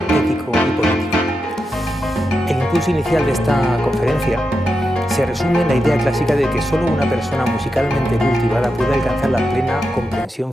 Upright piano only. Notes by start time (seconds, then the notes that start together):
0.09 C4 F4 A4
0.53 C4 F4 A4
0.84 C4 F4 A4
1.13 C4 F4 A4
1.43 G#3 G#4 A#4
1.72 C4 C5 D#5
2.02 C4 C5 D#5
2.31 F#3 F#4 F#5
2.46 F#3 F#4 F#5
2.61 A#3 A#4 C#5
2.75 A#3 A#4 C#5
3.05 F3 F4 F5
3.20 A3 A4 C5
3.49 F3 F4 F5
3.78 G#3 G#4 A#4
4.07 C4 C5 D#5
4.37 C4 C5 D#5
4.66 F#3 F#4 F#5
4.81 F#3 F#4 F#5
4.95 A#3 A#4 C#5
5.10 A#3 A#4 C#5
5.40 F3 F4 F5
5.54 A3 A4 C5
5.84 F3 F4 F5
6.13 G#3 G#4 A#4
6.43 C4 C5 D#5
6.72 C4 C5 D#5
7.02 F#3 F#4 F#5
7.17 F#3 F#4 F#5
7.33 A#3 A#4 C#5
7.47 A#3 A#4 C#5
7.76 F3 F4 F5
7.91 A3 A4 C5
8.20 F3 F4 F5
8.50 G#3 G#4 A#4
8.80 C4 C5 D#5
9.09 C4 C5 D#5
9.39 F#3 F#4 F#5
9.54 F#3 F#4 F#5
9.68 A#3 A#4 C#5
9.84 A#3 A#4 C#5
10.13 F3 F4 F5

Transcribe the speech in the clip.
ético y político. El impulso inicial de esta conferencia se resume en la idea clásica de que solo una persona musicalmente cultivada puede alcanzar la plena comprensión